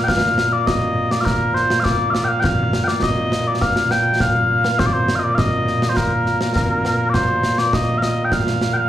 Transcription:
Already playing: bagpipes A#2 A#3
0.04 bagpipes G5
0.08 bagpipes F5, concert bass drum, snare
0.38 snare
0.53 bagpipes D5
0.67 bagpipes D#5, concert bass drum, snare
1.11 bagpipes D5, snare
1.21 bagpipes F5
1.25 bagpipes A#4, concert bass drum, snare
1.54 bagpipes C5, snare
1.70 snare
1.80 bagpipes F5
1.84 bagpipes D5, concert bass drum, snare
2.10 bagpipes D5 F5
2.15 snare
2.24 bagpipes F5 G5
2.40 bagpipes G5
2.44 bagpipes F5, concert bass drum, snare
2.73 snare
2.84 bagpipes D5 G5
2.88 snare
3.03 bagpipes D#5, concert bass drum, snare
3.32 snare
3.47 bagpipes D5
3.61 bagpipes F5, concert bass drum, snare
3.76 snare
3.91 bagpipes G5, snare
4.20 bagpipes F5, concert bass drum, snare
4.64 snare
4.79 bagpipes C5, concert bass drum, snare
4.86 bagpipes D5
4.93 bagpipes C5
5.08 snare
5.15 bagpipes D#5 F5
5.23 bagpipes D5
5.35 bagpipes D#5 F5, concert bass drum, snare
5.68 snare
5.82 snare
5.89 bagpipes C5
5.96 bagpipes A#4, concert bass drum, snare
6.26 snare
6.41 snare
6.56 concert bass drum, snare
6.85 snare
7.10 bagpipes D5
7.14 bagpipes C5, concert bass drum, snare
7.43 snare
7.58 bagpipes D5, snare
7.73 bagpipes D#5, concert bass drum, snare
7.98 bagpipes F5
8.02 bagpipes D#5, snare
8.25 bagpipes G5
8.32 bagpipes F5, concert bass drum, snare
8.47 snare
8.61 snare
8.73 bagpipes F5 G5

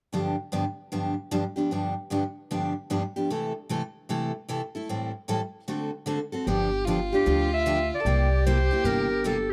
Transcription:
0.13 steel-string acoustic guitar G2 D3 F3 B3 D4 G4
0.52 steel-string acoustic guitar G2 D3 F3 B3 D4 G4
0.92 steel-string acoustic guitar G2 D3 F3 B3 D4 G4
1.31 steel-string acoustic guitar G2 D3 F3 B3 D4 G4
1.56 steel-string acoustic guitar F3 B3 D4 G4
1.71 steel-string acoustic guitar G2 D3 F3 B3 D4 G4
2.10 steel-string acoustic guitar G2 D3 F3 B3 D4 G4
2.51 steel-string acoustic guitar G2 D3 F3 B3 D4 G4
2.90 steel-string acoustic guitar G2 D3 F3 B3 D4 G4
3.16 steel-string acoustic guitar F3 B3 D4 G4
3.30 steel-string acoustic guitar C3 E3 A3 E4 A4
3.69 steel-string acoustic guitar C3 E3 A3 E4 A4
4.09 steel-string acoustic guitar C3 E3 A3 E4 A4
4.49 steel-string acoustic guitar C3 E3 A3 E4 A4
4.75 steel-string acoustic guitar A3 E4 A4
4.89 steel-string acoustic guitar A2 E3 G3 C4 E4 A4
5.28 steel-string acoustic guitar A2 E3 G3 C4 E4 A4
5.68 steel-string acoustic guitar D3 A3 C4 F#4 A4
6.06 steel-string acoustic guitar D3 A3 C4 F#4 A4
6.32 steel-string acoustic guitar C4 F#4 A4
6.46 upright bass G1, steel-string acoustic guitar D3 F3 B3 D4 G4, violin G4
6.85 steel-string acoustic guitar D3 F3 B3 D4 G4, violin F4
7.12 steel-string acoustic guitar B3 D4 G4, clarinet G4
7.26 upright bass D2, steel-string acoustic guitar D3 F3 B3 D4 G4
7.53 clarinet E5
7.66 steel-string acoustic guitar D3 F3 B3 D4 G4
7.95 clarinet D5
8.00 violin A4
8.05 upright bass C2, steel-string acoustic guitar C3 G3 A#3 E4 G4, violin G4
8.46 steel-string acoustic guitar C3 G3 A#3 E4 G4, clarinet C5
8.71 steel-string acoustic guitar A#3 E4 G4
8.84 upright bass G1, steel-string acoustic guitar C3 G3 A#3 E4 G4, clarinet A#4
9.24 steel-string acoustic guitar C3 G3 A#3 E4 G4, clarinet A4

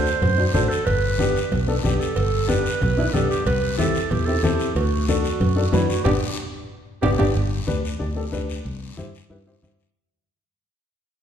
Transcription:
Already playing: clarinet C5
0.06 short guiro
0.22 fingered electric bass F#2, cowbell, high conga, low conga, long guiro
0.38 upright piano D4 F#4 C5
0.54 fingered electric bass A1, upright piano D4 F#4 A4, clarinet C5, high conga, short guiro
0.69 clarinet A4, short guiro
0.85 fingered electric bass G1, clarinet B4, cowbell, high conga, low conga, long guiro
1.19 upright piano B3 D4 G4, high conga, short guiro
1.36 short guiro
1.52 fingered electric bass B1, cowbell, high conga, low conga, long guiro
1.67 upright piano B3 D4 A4
1.83 fingered electric bass B1, upright piano B3 D4 G4, clarinet G4, high conga, short guiro
2.00 clarinet A4, short guiro
2.16 fingered electric bass G1, cowbell, high conga, long guiro
2.47 upright piano B3 D4 G4, clarinet B4, high conga, short guiro
2.66 short guiro
2.81 fingered electric bass B1, cowbell, high conga, low conga, long guiro
2.97 upright piano B3 D4 E4
3.13 fingered electric bass B1, upright piano B3 D4 G4, clarinet A4, high conga, short guiro
3.30 clarinet G4, short guiro
3.46 fingered electric bass C2, clarinet B4, cowbell, high conga, low conga, long guiro
3.78 upright piano C4 E4 G4, clarinet A4, high conga, short guiro
3.95 short guiro
4.10 fingered electric bass E2, clarinet G4, cowbell, high conga, low conga, long guiro
4.26 upright piano C4 E4 G4, clarinet A4
4.43 fingered electric bass E2, upright piano C4 E4 A4, clarinet G4, high conga, short guiro
4.60 short guiro
4.75 fingered electric bass D2, clarinet F#4, cowbell, high conga, long guiro
5.08 upright piano D4 F#4 A4, clarinet F#4, high conga, short guiro
5.25 short guiro
5.40 fingered electric bass F#2, cowbell, high conga, low conga, long guiro
5.56 upright piano D4 F#4 A4
5.72 fingered electric bass F#2, upright piano D4 F#4 B4, clarinet E4, high conga, low timbale, short guiro
5.88 clarinet F#4, short guiro
6.04 fingered electric bass G1, upright piano B3 D4 G4, clarinet G4, low conga, high timbale, long guiro
7.02 fingered electric bass G1, upright piano B3 D4 G4, clarinet G4, low conga, high timbale, long guiro
7.18 fingered electric bass G1, upright piano B3 D4 G4, clarinet G4, low conga, high timbale, long guiro
7.35 fingered electric bass G1, high conga, long guiro
7.67 fingered electric bass D2, upright piano D4 G4 B4, high conga, short guiro
7.85 short guiro
7.99 fingered electric bass D2, upright piano D4 G4 D5, high conga, long guiro
8.16 upright piano D4 G4 A4
8.32 fingered electric bass D2, upright piano D4 G4 B4, high conga, short guiro
8.50 short guiro
8.65 fingered electric bass C2, high conga, long guiro
8.97 fingered electric bass G2, upright piano E4 G4 C5, high conga, short guiro
9.15 short guiro
9.30 fingered electric bass G2, upright piano E4 G4 B4, high conga, long guiro
9.47 upright piano E4 G4 C5
9.62 fingered electric bass G2, upright piano E4 G4 C5, high conga, short guiro
9.80 short guiro

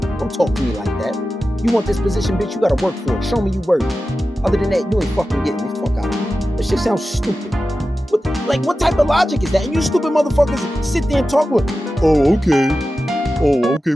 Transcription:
0.02 fingered electric bass F1, synth keys G3 A#3 D#4 G4, kick, closed hi-hat
0.09 synth keys G#3
0.19 closed hi-hat
0.30 closed hi-hat
0.47 fingered electric bass G#1, kick, closed hi-hat
0.57 fingered electric bass A#1, snare, clap, closed hi-hat
0.74 closed hi-hat
0.85 fingered electric bass F2, synth keys G#3 A#3 D#4 G4, kick, closed hi-hat
1.03 closed hi-hat
1.13 closed hi-hat
1.30 closed hi-hat
1.41 fingered electric bass A#1, kick, closed hi-hat
1.58 closed hi-hat
1.68 snare, clap, closed hi-hat
1.86 fingered electric bass F1, synth keys C4 G4, closed hi-hat
1.96 fingered electric bass A1, synth keys D#4 G#4, closed hi-hat
2.14 fingered electric bass G#1, synth keys F4 A#4, closed hi-hat
2.24 fingered electric bass G1, synth keys G#3 B3 D4 F4, kick, closed hi-hat
2.41 closed hi-hat
2.53 closed hi-hat
2.69 fingered electric bass G#1, kick, closed hi-hat
2.79 snare, clap, closed hi-hat
2.97 closed hi-hat
3.08 fingered electric bass G1, synth keys G#3 B3 D4 F4, kick, closed hi-hat
3.25 closed hi-hat
3.36 fingered electric bass C2, kick, closed hi-hat
3.53 closed hi-hat
3.63 closed hi-hat
3.80 fingered electric bass C2, synth keys A#3 C4 D#4 G4, kick, snare, closed hi-hat
3.90 snare, clap, closed hi-hat
4.08 fingered electric bass C3, closed hi-hat
4.19 kick, closed hi-hat
4.36 fingered electric bass F#1, closed hi-hat
4.46 fingered electric bass F1, synth keys G#3 A#3 D#4 F4, kick, closed hi-hat
4.54 synth keys G4
4.64 closed hi-hat
4.75 closed hi-hat
4.92 fingered electric bass G#1, kick, closed hi-hat
5.02 fingered electric bass A#1, snare, clap, closed hi-hat
5.19 closed hi-hat
5.30 fingered electric bass F2, synth keys G#3 A#3 D#4 G4, kick, closed hi-hat
5.47 closed hi-hat
5.59 closed hi-hat
5.75 closed hi-hat
5.86 fingered electric bass A#1, kick, closed hi-hat
6.02 synth keys G3 A#3 D#4 G4, closed hi-hat
6.09 synth keys G#3, clap, closed hi-hat
6.13 snare
6.31 fingered electric bass F1, closed hi-hat
6.41 fingered electric bass A1, closed hi-hat
6.58 fingered electric bass G#1, closed hi-hat
6.69 fingered electric bass G1, synth keys G#3 B3 D4 D#4, kick, closed hi-hat
6.77 synth keys F4
6.86 closed hi-hat
6.97 closed hi-hat
7.14 fingered electric bass G#1, kick, closed hi-hat
7.24 snare, clap, closed hi-hat
7.41 closed hi-hat
7.52 fingered electric bass G1, synth keys G#3 B3 D4 F4, kick, closed hi-hat
7.70 closed hi-hat
7.80 fingered electric bass C2, kick, closed hi-hat
7.97 closed hi-hat
8.08 closed hi-hat
8.25 fingered electric bass C2, synth keys A#3 C4 D#4 G4, kick, closed hi-hat
8.35 snare, clap, closed hi-hat
8.53 fingered electric bass C3, closed hi-hat
8.63 closed hi-hat
8.80 fingered electric bass F#1, closed hi-hat
8.91 fingered electric bass F1, synth keys G#3 A#3 D#4 G4, kick, closed hi-hat
9.08 closed hi-hat
9.19 closed hi-hat
9.36 fingered electric bass G#1, kick, closed hi-hat
9.46 fingered electric bass A#1, snare, clap, closed hi-hat
9.64 closed hi-hat
9.75 fingered electric bass F2, synth keys G#3 A#3 D#4 A#4, kick, closed hi-hat
9.92 closed hi-hat
10.03 closed hi-hat
10.19 closed hi-hat
10.30 fingered electric bass A#1, kick, closed hi-hat
10.47 synth keys G#3 A#3 D#4 A#4, closed hi-hat
10.57 snare, clap, closed hi-hat
10.75 fingered electric bass F1, closed hi-hat
10.85 fingered electric bass A1, closed hi-hat
11.02 fingered electric bass G#1, closed hi-hat
11.13 fingered electric bass G1, synth keys G#3 B3 D4 F4, kick, closed hi-hat
11.30 closed hi-hat
11.42 closed hi-hat
11.59 fingered electric bass G#1, synth keys D4 G4, kick, closed hi-hat
11.68 synth keys D4 G#4, snare, clap, closed hi-hat
11.86 synth keys F4 B4, closed hi-hat
11.97 fingered electric bass G1, synth keys G#4 D5, kick, closed hi-hat
12.15 synth keys B4 F5, closed hi-hat
12.25 fingered electric bass C2, kick, snare, closed hi-hat
12.42 snare, closed hi-hat
12.52 grand piano G5, closed hi-hat
12.69 fingered electric bass C2, synth keys A#3 C4 D#4 G4, snare, closed hi-hat
12.81 snare, closed hi-hat
12.98 fingered electric bass C3, closed hi-hat
13.08 grand piano F5, snare, closed hi-hat
13.25 fingered electric bass B1, snare, closed hi-hat
13.36 fingered electric bass A#1, kick, closed hi-hat
13.53 muted clean electric guitar stroke, closed hi-hat
13.63 clean electric guitar A#3, grand piano C#5, closed hi-hat

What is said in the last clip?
Don't talk to me like that. You want this position, bitch? You got to work for it. Show me you worthy. Other than that, you ain't fucking getting it. Fuck out of here. This shit sounds stupid. What like what type of logic is that? And you stupid motherfuckers sit there and talk with, oh, okay. Oh, okay.